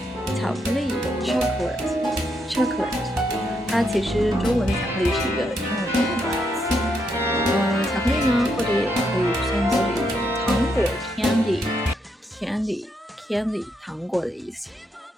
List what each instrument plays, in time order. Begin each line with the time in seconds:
Already playing: upright bass C#2, steel-string acoustic guitar F#3 B3 E4 A4, grand piano B5
0.13 trombone section F#3 C4 G#4 A4
0.27 upright bass G#2, grand piano F#3 A3 C4, steel-string acoustic guitar G#3 C4 F#4 A4, kick, ride
0.65 upright bass F#2, steel-string acoustic guitar G#3 C4 F#4 A4, grand piano C#5, kick, hi-hat pedal, ride
0.89 trombone section F#3 A3 C4 G#4, grand piano B4, ride
1.02 upright bass D#2, grand piano F#3 A3 C4 C5, steel-string acoustic guitar G#3 C4 F#4 A4, kick, ride
1.27 grand piano D#5, snare
1.40 upright bass C2, steel-string acoustic guitar G#3 C4 F#4 A4, grand piano F#5, kick, hi-hat pedal, ride
1.65 grand piano E5
1.78 upright bass C#2, steel-string acoustic guitar C#3 B3 E4 G#4, trombone section E3 B3 C#4 G#4, grand piano E3 B3 D#4 D#5, kick, ride
2.03 grand piano G#5, snare
2.16 upright bass D#2, steel-string acoustic guitar C#3 B3 E4 G#4, kick, hi-hat pedal, ride
2.54 upright bass C#2, steel-string acoustic guitar C#3 B3 E4 G#4, grand piano E3 B3 D#4 B5, kick, ride
2.78 trombone section E3 B3 C#4 G#4, grand piano G#5
2.92 upright bass B1, steel-string acoustic guitar C#3 B3 E4 G#4, grand piano G5, kick, snare, hi-hat pedal, ride
3.16 grand piano F#5, kick, ride
3.29 upright bass A1, steel-string acoustic guitar F#3 A3 E4 G#4, trombone section F#3 A3 E4 G#4, grand piano G#3 A3 E4, kick, ride
3.68 upright bass G#1, trombone section F#3 A3 E4 G#4, steel-string acoustic guitar F#3 A3 E4 G#4, kick, hi-hat pedal, ride
3.93 ride
4.06 upright bass G1, steel-string acoustic guitar G3 B3 F4 G#4, grand piano G#3 B3 F4, mid tom
4.19 mid tom
4.31 trombone section F3 G#3 B3 G4, mid tom
4.43 upright bass B1, steel-string acoustic guitar G3 B3 F4 G#4, snare, hi-hat pedal
4.68 trombone section F3 B3 D4, trumpet section B3 F4 G#4 D5, kick, crash
4.81 upright bass C2, steel-string acoustic guitar C3 G3 B3 E4, trombone section E3 G3 C4, kick
4.85 trumpet section G3 B3 E4 C5
5.05 trombone section E3 G3 B3 C4 E4 G4, kick, crash
5.09 trumpet section C4 G4 B4 E5
5.19 upright bass D2, steel-string acoustic guitar C3 G3 B3 E4, grand piano B3 C4 D4 E4 G4, hi-hat pedal
5.56 upright bass E2, steel-string acoustic guitar C3 G3 B3 E4, trombone section D4, kick, ride
5.61 trumpet section B3 E4 G4 D5
5.82 trombone section E3 G3 C4, trumpet section E4 B4 C5
5.86 trumpet section G3
5.94 upright bass F2, steel-string acoustic guitar C3 G3 B3 E4, kick, snare, hi-hat pedal, ride
6.19 trombone section E3 G3 A#3 D4 E4, trumpet section D4 G4 A#4 E5, ride
6.32 upright bass E2, steel-string acoustic guitar E3 A#3 D4 G4, kick, ride
6.59 trumpet section D4 G4 B4 F5, trombone section F4
6.70 upright bass D2, steel-string acoustic guitar E3 A#3 D4 G4, kick, snare, hi-hat pedal, ride
6.95 trombone section A#3 D4 G4, trumpet section E4 A#4 D5 G5, ride
7.08 upright bass D#2, trombone section C#3 G3 A#3, steel-string acoustic guitar D#3 C#4 F4 G4, trumpet section G4 C#5 F5 A#5, kick, ride
7.33 grand piano F3 A#3 C#4 D#4 G4
7.45 upright bass F2, steel-string acoustic guitar D#3 C#4 F4 G4, trombone section F3 C#4 D#4 G4, kick, snare, hi-hat pedal, ride
7.71 trombone section G3 A#3 D#4, trumpet section C#4 G4 A#4 D#5
7.83 upright bass D2, steel-string acoustic guitar D3 F3 C4, trombone section F3 A3 C4, trumpet section A3 E4 F4 C5, kick, ride
7.87 steel-string acoustic guitar E4
8.07 trombone section F3 A3 C4 D4 F4 C5, trumpet section C4 F4 A4 E5, kick, crash
8.20 upright bass C2, steel-string acoustic guitar D3 F3 C4 E4, hi-hat pedal
8.33 upright bass A1
8.45 upright bass F1, grand piano F3 A3 C4 D4 E4, ride
8.58 upright bass A1, steel-string acoustic guitar D3 F3 C4 E4, trombone section F3 A3 D4, trumpet section C4 F4 A4 D5, kick, ride
8.83 trombone section F3 A3 C4, trumpet section A3 E4 F4 C5
8.96 upright bass B1, steel-string acoustic guitar D3 F3 C4 E4, kick, snare, hi-hat pedal, ride
9.20 trombone section G3 A#3 E4, trumpet section C4 G4 A#4 E5
9.34 upright bass C2, steel-string acoustic guitar C3 G3 A#3 E4, trombone section G3 C4 E4 A#4, kick, ride
9.60 trumpet section D4 G4 A#4 F5, trombone section F4
9.71 upright bass A1, steel-string acoustic guitar C3 G3 A#3 E4, kick, snare, hi-hat pedal, ride
9.95 grand piano G3 A#3 C4 D4 E4, trombone section A#3 E4 G4, trumpet section E4 A#4 C5 G5, ride
10.09 upright bass A#1, steel-string acoustic guitar C3 G3 A#3 E4, trombone section E3 G3 A#3, trumpet section G4 C5 E5 A#5, kick, ride
10.47 upright bass C2, steel-string acoustic guitar C3 G3 A#3 E4, trombone section G3 C4 E4 C5, kick, snare, hi-hat pedal, ride
10.73 trumpet section A#3 E4 G4 D5, trombone section D4
10.85 upright bass F2, trombone section D3 A3 C4, steel-string acoustic guitar F3 C4 D4 A4, trumpet section A3 D4 F4 C5, kick, ride
11.23 upright bass G2, steel-string acoustic guitar F3 C4 D4 A4, grand piano G3 A3 C4 D4 F4, kick, snare, hi-hat pedal, ride
11.61 upright bass A2, trombone section D3 A3 D4, steel-string acoustic guitar F3 C4 D4 A4, trumpet section C4 F4 A4 D5, kick, ride
11.86 trombone section D3 A3 C4, trumpet section A3 D4 F4 C5, kick, crash